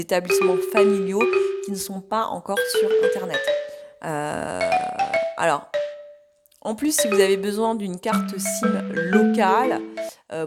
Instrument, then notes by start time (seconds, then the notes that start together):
balafon
0.30 G4
0.42 F#4
0.77 G4
1.21 F#4
1.33 G4
2.57 B4
2.74 A4
2.91 A4
3.03 B4
3.34 C#5
3.48 D5
4.61 E5
4.72 F#5
4.99 G5
5.14 E5
5.74 D5
6.99 D5
7.12 G4
8.12 G3
8.45 E5
8.63 G3 B4
8.97 B4
9.13 A3 A4
9.48 A4
9.64 E4
9.97 E5